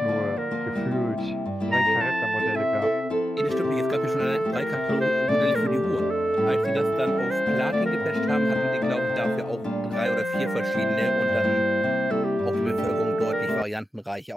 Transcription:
Already playing: D3 D5
0.08 F3 A#3 F4
0.36 D3 A#4
0.51 F3 A#3 F4
0.75 G3 A#3 E4
0.91 C3
1.18 G3 A#3 E4
1.46 G2
1.60 G3 A#3 E4
1.72 A#5
1.85 C4 E4 A4
2.01 F3 A5
2.39 C4 E4 A4
2.55 C3 E5
2.81 C4 E4 A4
3.10 F3 C4 E4 A4
3.37 A4
3.48 C4 E4 G4 A4
3.64 C3
3.91 C4 E4 A4
4.19 F3 A3 E4 G4
4.45 A3 E4 G4
4.53 C5
4.59 A#4
4.74 C3
4.88 A3 E4 G4
5.01 C5
5.28 A#2 F3 A3 D4 D5
5.55 F3 A3 D4 A#4
5.67 G4
5.84 F2
5.98 F3 A3 D4
6.11 A4
6.37 A2 G3 C#4 E4
6.64 G3 C#4 E4 C#5
6.77 A4
6.92 E3
7.06 G3 C#4 E4
7.19 A#4
7.31 C5
7.46 D3 A3 C4 F4
7.73 A3 C4 F4 D5
7.86 A#4
8.00 A2
8.14 A3 C4 F4
8.28 C5
8.55 C3 A3 D#4 F4
8.81 A3 D#4 F4 D5
8.96 C5
9.09 C3
9.24 A3 D#4 F4
9.64 A#2 G3 D4 F4
9.91 G3 D4 F4 D5
10.05 C5
10.19 F3
10.33 G3 D4 F4
10.47 A#4
10.60 C5
10.74 C3 G3 A#3 E4
11.00 G3 A#3 E4
11.28 G2
11.44 G3 A#3 E4
11.83 C3 G3 A#3 E4
12.10 G3 A#3 E4 A4
12.24 G4
12.39 G2
12.53 G3 A#3 E4
12.66 A4
12.78 A3 D4 G4
12.93 F3
13.20 A3 D4 G4
13.33 A#4
13.48 C3 A3 D4 G4

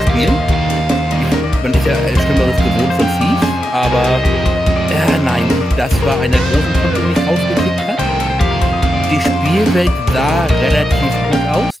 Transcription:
0.06 D#2 D#3 G3 A#3 D#4 G4 F5, kick, ride
0.17 A#4
0.27 C5, kick, ride
0.39 D#5
0.48 D#2 D#3 G3 A#3 D#4, kick, ride
0.54 F5
0.60 D5
0.70 snare, ride
0.89 D#2 C5, snare, ride
1.11 D#3 G3 A#3 D#4 D5, ride
1.23 C5
1.31 D#2 A#4, snare, ride
1.44 D5
1.53 D#5, kick, ride
1.74 C2 D#3 G3 A#3 D#4, kick, ride
1.85 A#4
1.95 ride
2.15 F2 C3 F3 G#3 C4 C5, kick, ride
2.19 D#5
2.37 D5, kick, snare, ride
2.48 D#5
2.58 F2 C3 F3 G#3 C4 F5, kick, ride
2.69 C5
2.79 D5, ride
2.90 C5
2.99 F2 F5 G5, snare, ride
3.21 C3 F3 G#3 C4 D5, ride
3.42 F2 C5 G#5, snare, ride
3.62 D#5, snare, ride
3.83 C2 C3 F3 G#3 C4 C5, ride
3.92 A#4
4.04 G4 D#5, ride
4.14 C5
4.23 F2 C3 F3 G#3 C4 G4, kick, ride
4.35 A#4
4.46 C5, kick, ride
4.56 D#5
4.66 F2 C3 F3 G#3 C4, kick, snare, ride
4.76 D5
4.88 snare, ride
5.08 F2 C5, snare, ride
5.29 C3 F3 G#3 C4 D5, ride
5.41 C5
5.50 F2 A#4, snare, ride
5.61 D5
5.70 D#5, kick, ride
5.91 G1 C3 F3 G#3 C4, kick, snare, ride
6.02 A#4
6.12 F1, ride
6.33 F2 C3 D#3 A3 C4 C5, kick, crash
6.54 D5, kick, snare, ride
6.65 D#5
6.75 F2 C3 D#3 A3 C4, kick, snare, ride
6.85 C5
6.95 A#4 D5, snare, ride
7.05 C5
7.16 F2 D5 F5, snare, ride
7.36 C3 D#3 A3 C4 D5, ride
7.56 F2 C5 D#5, snare, ride
7.78 D#5 F5, ride
7.99 C2 C3 D#3 A3 C4 C5 G5, snare, ride
8.09 A#4
8.20 A4, ride
8.30 C5
8.40 F2 C3 D#3 A3 C4 G4 F5, kick, ride
8.51 A#4
8.61 C5, kick, ride
8.73 D#5
8.82 F2 C3 D#3 A3 C4 F5, kick, ride
8.94 D5
9.03 ride
9.25 F2 C5, snare, ride
9.45 C3 D#3 A3 C4 D5, ride
9.55 C5
9.66 F2 A4, snare, ride
9.77 C5
9.87 D5, kick, ride
10.07 C2 C3 D#3 A3 C4, kick, ride
10.18 A4
10.28 snare, ride
10.48 A#1 A#2 F3 G#3 D4 A#4 D#5, kick, ride
10.70 D5, kick, ride
10.82 D#5
10.90 A#1 A#2 F3 G#3 D4 F5, kick, ride
11.03 C5
11.12 D5, ride
11.24 A#4
11.33 A#1 F5 G5, snare, ride
11.53 A#2 F3 G#3 D4 D5, ride

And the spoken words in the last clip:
spielen. Ich, man ist ja Schlimmeres gewohnt von Thief, aber Äh, nein, das war einer der großen Punkte, die mich rausgekickt hat. Die Spielwelt sah relativ gut aus,